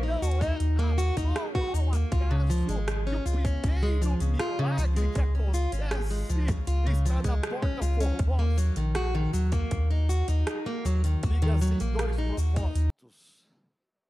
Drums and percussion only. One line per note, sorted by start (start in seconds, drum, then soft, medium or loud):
0.23 shaker medium
0.31 closed hi-hat soft
0.41 kick loud
0.41 shaker soft
0.60 closed hi-hat medium
0.60 shaker soft
0.79 closed hi-hat soft
0.99 shaker medium
1.17 kick medium
1.17 closed hi-hat soft
1.17 shaker soft
1.36 cross-stick loud
1.36 closed hi-hat medium
1.36 shaker soft
1.55 kick loud
1.75 shaker medium
1.93 closed hi-hat soft
1.93 shaker soft
2.12 kick loud
2.12 closed hi-hat soft
2.12 shaker soft
2.51 shaker medium
2.69 closed hi-hat soft
2.69 shaker soft
2.88 cross-stick loud
2.88 closed hi-hat medium
2.88 shaker soft
3.27 shaker medium
3.45 kick loud
3.45 closed hi-hat soft
3.45 shaker soft
3.64 kick loud
3.64 closed hi-hat medium
3.64 shaker soft
4.02 shaker medium
4.20 closed hi-hat soft
4.20 shaker soft
4.39 cross-stick loud
4.39 closed hi-hat medium
4.39 shaker soft
4.78 shaker medium
4.96 closed hi-hat soft
4.96 shaker soft
5.15 kick loud
5.15 closed hi-hat medium
5.15 shaker soft
5.54 shaker medium
5.72 closed hi-hat soft
5.72 shaker soft
5.91 cross-stick loud
5.91 closed hi-hat medium
5.91 shaker soft
6.30 shaker medium
6.48 kick loud
6.48 closed hi-hat soft
6.48 shaker soft
6.67 closed hi-hat medium
6.67 shaker soft
7.06 shaker medium
7.24 kick medium
7.24 closed hi-hat soft
7.24 shaker soft
7.43 cross-stick loud
7.43 closed hi-hat medium
7.43 shaker soft
7.62 kick loud
7.82 shaker medium
8.00 closed hi-hat soft
8.00 shaker soft
8.19 kick loud
8.19 closed hi-hat medium
8.19 shaker soft
8.58 shaker medium
8.76 closed hi-hat soft
8.76 shaker soft
8.95 cross-stick loud
8.95 closed hi-hat medium
8.95 shaker soft
9.34 shaker medium
9.52 kick medium
9.52 closed hi-hat soft
9.52 shaker soft
9.71 kick loud
9.71 closed hi-hat medium
9.71 shaker soft
10.10 shaker medium
10.28 closed hi-hat soft
10.28 shaker soft
10.47 cross-stick loud
10.47 closed hi-hat medium
10.47 shaker soft
10.86 shaker medium
11.04 closed hi-hat soft
11.04 shaker soft
11.23 kick loud
11.23 closed hi-hat medium
11.23 shaker soft
11.42 closed hi-hat soft
11.62 shaker medium
11.80 closed hi-hat soft
11.80 shaker soft
11.99 cross-stick loud
11.99 closed hi-hat medium
11.99 shaker soft
12.38 shaker medium
12.56 kick medium
12.56 closed hi-hat soft
12.56 shaker soft
12.75 closed hi-hat medium
12.75 shaker soft